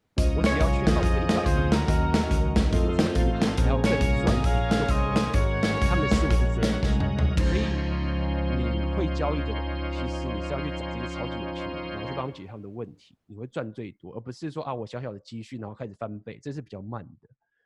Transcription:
0.17 C#2 C#3 F3 C#4 D#4 F4 C5 D#5, kick, closed hi-hat
0.44 F4 G#4 C#5, snare, closed hi-hat
0.51 C#4 E4 D#5 C6
0.57 F4, kick, closed hi-hat
0.61 C2
0.87 D#2 G#4 C5 D#5, kick, snare, closed hi-hat
1.03 F2, kick, closed hi-hat
1.29 C#4 F4 C5 F5, snare, closed hi-hat
1.46 D2 C5, kick, closed hi-hat
1.72 C#4 F#4 A#4, snare, closed hi-hat
1.87 D#2 D#3 F#3 C#4 D#4 F#4 A#4 D#5, kick, closed hi-hat
2.14 snare, closed hi-hat
2.22 C#4 F#4 A#4 D#5
2.31 C#2, kick, closed hi-hat
2.56 kick, snare, closed hi-hat
2.72 F2 A3 C4 D#4 F4 A4 C5 D#5, kick, closed hi-hat
2.98 C4 D#4 F4 F#4 C5, snare, closed hi-hat
3.05 A4
3.15 A1 A3 F4, kick, closed hi-hat
3.42 C4 A4, snare, closed hi-hat
3.58 A#1 A#2 A#3 C#4 G#4 A#4 C5, kick, closed hi-hat
3.84 F4 G#4 C#5, snare, closed hi-hat
3.92 A#3 C#4 G#4 C#5
4.01 C2, kick, closed hi-hat
4.27 G#1 D#5, kick, snare, closed hi-hat
4.44 A#1 G#4 C#5 F5, kick, closed hi-hat
4.70 A#3 C#4 G#4 C#5, snare, closed hi-hat
4.88 C2 G#4 C5 D#5, kick, closed hi-hat
5.16 snare, closed hi-hat
5.33 G#1 G#2 G#3 C#4 F#4 A4 A#4 C#5, kick, closed hi-hat
5.40 A#4
5.63 snare, closed hi-hat
5.73 G#3 C#4 F#4 A#4
5.82 C2, kick, closed hi-hat
6.11 C#2, kick, snare, closed hi-hat
6.30 A#1, kick, closed hi-hat
6.62 G#3 C#4 F#4 C#5 F#5 G#5, snare, closed hi-hat
6.83 C2 D#5, kick, snare
7.00 mid tom
7.19 floor tom
7.36 C#2 F3 C#4 D#4 C5, kick, crash
7.41 C5

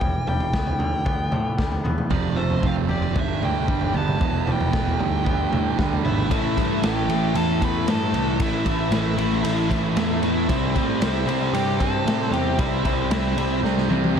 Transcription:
Already playing: G3 G4 G5
0.01 E1 E2, kick, floor tom
0.27 G3 G5, floor tom, mid tom
0.40 floor tom
0.53 C#2 B3, kick, snare
0.67 floor tom
0.79 D2 D3, floor tom
1.05 D2 B3, kick, floor tom
1.32 A2 D3, floor tom, mid tom
1.58 D2 G3, kick, snare
1.72 floor tom
1.84 E2 B3, floor tom, mid tom
1.98 mid tom
2.10 F1 F2 C3 F3 D5, kick, floor tom
2.36 F2 C3 F3 A3 C5, mid tom
2.50 floor tom
2.62 F1 F2 C3 F3 C4 F5, kick
2.76 floor tom
2.89 F1 F2 C3 F3 G4 D5, floor tom
3.14 G1 G2 D3 G3, kick, floor tom
3.20 E5
3.42 D2 G2 D3 E3 G3 G5, mid tom
3.67 G1 G2 D3 G3, kick
3.81 floor tom
3.94 G1 G2 D3 G3 B3 A5, floor tom
4.08 mid tom
4.20 E1 E2 B2 E3, kick, floor tom
4.46 E2 B2 E3 G3, floor tom, mid tom
4.52 G5
4.61 floor tom
4.72 E1 E2 B2 E3 B3, kick, snare
4.87 floor tom
4.99 D2 G2 D3 G3, floor tom
5.25 D2 G2 D3 G3 B3, kick, floor tom
5.51 G2 A2 D3 G3, floor tom, mid tom
5.77 D2 G2 D3 G3, kick, snare
5.92 floor tom
6.04 G#1 G2 D3 G3 B3 E4 E5, floor tom, mid tom
6.18 mid tom
6.30 A1 A2 E3 A3 E4 E5, kick, ride
6.57 G2 A2 E3 A3, kick, ride
6.82 A1 A2 E3 A3 G4 G5, snare, ride
7.09 A1 A2 E3 A3, ride
7.35 E2 A2 E3 A3 A4 A5, ride
7.61 E2 A2 E3 A3 B4 B5, kick, ride
7.86 G2 A2 E3 A3 A4 A5, snare, ride
8.13 C2 A2 E3 A3, ride
8.39 A1 A2 E3 A3 E4 E5, kick, ride
8.66 A1 A2 E3 A3, kick, ride
8.91 A1 A2 E3 A3 E4 E5, snare, ride
9.17 A1 A2 E3 A3, ride
9.32 snare
9.44 A1 A2 E3 A3, ride
9.70 A1 A2 E3 A3, kick, ride
9.96 E2 A2 E3 A3, snare, ride
10.22 A2 E3 A3 E4 E5, ride
10.48 C2 C3 G3 C4, kick, ride
10.75 A2 C3 G3 C4, kick, ride
10.84 D5
11.01 C2 C3 G3 C4 E4 E5, snare, ride
11.26 C2 C3 G3 C4, ride
11.42 snare
11.46 D5
11.53 G2 C3 G3 C4 G4 G5, ride
11.80 G2 C3 G3 C4 A4 A5, kick, ride
12.05 A2 C3 G3 C4, snare, ride
12.31 E2 C3 G3 C4 G4 G5, ride
12.58 C2 C3 G3 C4 E4 E5, kick, ride
12.84 C2 C3 G3 C4, kick, ride
13.10 C2 C3 G3 C4 E4 E5, snare, ride
13.37 C2 C3 G3 C4, ride
13.63 C2 C3 G3 C4, snare
13.78 snare
13.89 C2 C3 G3 C4, high tom
14.04 high tom
14.14 G1 C3 G3 C4

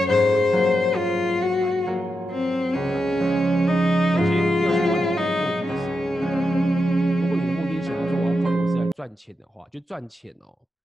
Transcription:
Already playing: F#2 F#3 A3 C#4
0.09 G#2 C5
0.53 F#3 A#3 F4
0.96 F4
1.42 F#4
1.86 F#3 A#3 F4
2.31 C4
2.74 C#2 C#4
3.20 F3 G#3 C#4
3.68 D#4
4.17 G#2 F4
4.68 F#3 G#3 C4
5.17 D#4
5.68 C#2 C#4
6.21 F3 G#3 C#4
7.87 F3 G#3 C#4
8.45 C5 C6

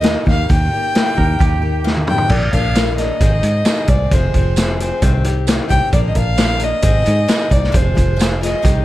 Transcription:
Already playing: D#2 D#5
0.01 D#3 A#3 D#4 G4, snare, closed hi-hat
0.25 D#2 A#3 D#4 G4 F5, kick, snare
0.49 D#2 D#3 A#3 D#4 G4 G5, kick, closed hi-hat
0.73 A#3 D#4 G4
0.95 D#3 A#3 D#4 G4, snare, closed hi-hat
1.17 D#2 A#3 D#4 G4 A#4, kick
1.39 D#2 D#3 A#3 D#4 G4, kick, closed hi-hat
1.62 A#3 D#4 G4
1.84 D#3 A#3 D#4 G4, snare
1.97 high tom
2.07 F2 A#3 D#4 G4 G5, mid tom
2.18 floor tom
2.29 A#1 A#2 F3 A#3 D4 A#4 D5, kick, crash
2.52 A#1 A#3 D4 A#4 F5, kick, closed hi-hat
2.75 F3 A#3 D4 A#4, snare, closed hi-hat, tambourine
2.97 A#3 D4 A#4 D#5, snare, closed hi-hat
3.20 G#1 G#2 D#3 G#3 C4 D#4 G#4, kick, closed hi-hat
3.43 G#2 G#3 C4 D#4 G#4, closed hi-hat
3.65 G#3 C4 D#4 G#4, snare, closed hi-hat, tambourine
3.87 C2 C4 D#4 G#4 D5, kick, closed hi-hat
3.92 G#3
4.11 F1 F2 C3 F3 G#3 C4 G#4 C5, kick, closed hi-hat
4.34 F1 F3 G#3 C4 G#4, kick, closed hi-hat
4.56 F3 G#3 C4 G#4, snare, closed hi-hat, tambourine
4.80 F3 G#3 C4 G#4 C5, closed hi-hat
5.02 C2 C3 D#3 C4 D#4 G4, kick, closed hi-hat
5.24 C4 D#4 G4, closed hi-hat
5.47 D#3 C4 D#4 G4, snare, closed hi-hat, tambourine
5.69 C2 C4 D#4 G4 G5, kick, closed hi-hat
5.92 A#1 A#2 F3 A#3 D4 A#4 D5, kick, closed hi-hat
6.08 D#5
6.15 A#1 A#3 D4 A#4 F5, kick, closed hi-hat
6.37 F3 A#3 D4 A#4, snare, closed hi-hat, tambourine
6.59 A#3 D4 A#4, closed hi-hat
6.63 D#5
6.82 G#1 G#2 D#3 G#3 C4 D#4 G#4, kick, closed hi-hat
7.04 G#2 G#3 C4 D#4 G#4, closed hi-hat
7.27 G#3 C4 D#4 G#4, snare, closed hi-hat, tambourine
7.49 C2 G#3 C4 D#4 G#4 D5, kick, closed hi-hat
7.64 snare
7.72 F1 F2 C3 F3 G#3 F4 G#4, kick, closed hi-hat
7.76 C5
7.95 F1 F3 G#3 F4 G#4, kick, closed hi-hat
8.16 F3 G#3 F4 G#4, closed hi-hat, tambourine
8.21 snare
8.41 F3 G#3 F4 G#4 D#5, snare, closed hi-hat
8.62 C2 C3 D#3 C4 D#4 G4, kick, closed hi-hat

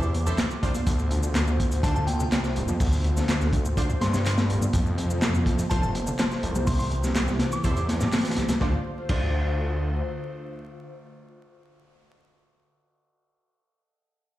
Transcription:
Already playing: E2 E3 A3 G4 C5 D6
0.02 C2, shaker
0.14 closed hi-hat, high conga
0.26 C2 E4 A4 C5, low conga, shaker
0.38 C2, snare, clap, closed hi-hat, shaker
0.51 shaker
0.63 C2 D4 F4 C5, kick, closed hi-hat
0.75 E2, closed hi-hat, high conga, low conga, shaker
0.87 D2 D3 A3 F4 C5, kick, closed hi-hat, shaker
0.99 shaker
1.11 D2, closed hi-hat
1.23 D3, shaker
1.35 D2, snare, clap, closed hi-hat, shaker
1.47 D2, high conga, shaker
1.60 kick, closed hi-hat
1.72 closed hi-hat, shaker
1.83 D3 D4 F4 C5 A5, kick, closed hi-hat, shaker
1.95 D2 A5, shaker
2.07 G5, closed hi-hat, high conga
2.19 C3 G5, shaker
2.32 C2 D3, snare, clap, closed hi-hat, shaker
2.44 snare, shaker
2.56 D1, closed hi-hat
2.68 F2 D3, high conga, shaker
2.80 D2, kick, open hi-hat, shaker
2.93 shaker
3.04 D2, closed hi-hat
3.17 D3, snare, shaker
3.28 D2, snare, clap, closed hi-hat, shaker
3.41 D2, snare, high conga, shaker
3.53 kick, closed hi-hat
3.65 shaker
3.77 D3 D4 F4 C5, kick, closed hi-hat, shaker
3.90 D2, shaker
4.00 G2 C6, snare, closed hi-hat, high conga
4.13 C3 C6, snare, low conga, shaker
4.26 D3, clap, closed hi-hat, shaker
4.38 snare, shaker
4.50 D1, closed hi-hat
4.61 D3, high conga, low conga, shaker
4.73 F2 C3 F4 C5, kick, closed hi-hat, shaker
4.86 shaker
4.98 F2, closed hi-hat
5.10 F3, shaker
5.22 F2, snare, clap, closed hi-hat, shaker
5.34 F2, high conga, shaker
5.46 kick, closed hi-hat
5.58 closed hi-hat, shaker
5.70 F1 F3 F4 A4 C5 A5, kick, closed hi-hat, shaker
5.82 F2 A5, shaker
5.95 closed hi-hat, high conga
6.07 D3, shaker
6.19 F3, snare, clap, closed hi-hat, shaker
6.31 snare, shaker
6.43 F1 C2, closed hi-hat
6.55 F3, high conga, shaker
6.67 C2 E3 G4 C6, kick, open hi-hat, shaker
6.79 C6, shaker
6.91 C2, closed hi-hat
7.04 C3, snare, low conga, shaker
7.15 C2, snare, clap, closed hi-hat, shaker
7.28 C2, snare, high conga, shaker
7.39 snare, closed hi-hat
7.52 D6, shaker
7.64 E2 C3 E4 A4 C5, kick, closed hi-hat, shaker
7.76 C2, closed hi-hat, shaker
7.88 snare, closed hi-hat, high conga
8.01 A2, snare, low conga, shaker
8.12 C3, snare, clap, closed hi-hat, shaker
8.18 snare, closed hi-hat
8.24 snare, closed hi-hat, shaker
8.30 snare, closed hi-hat
8.36 C2, snare, closed hi-hat
8.49 C3, snare, closed hi-hat, high conga, low conga, shaker
8.60 D2 D3 A3 D4 F4 C5, kick, snare
9.09 D2 D4 F4 C5, kick, crash

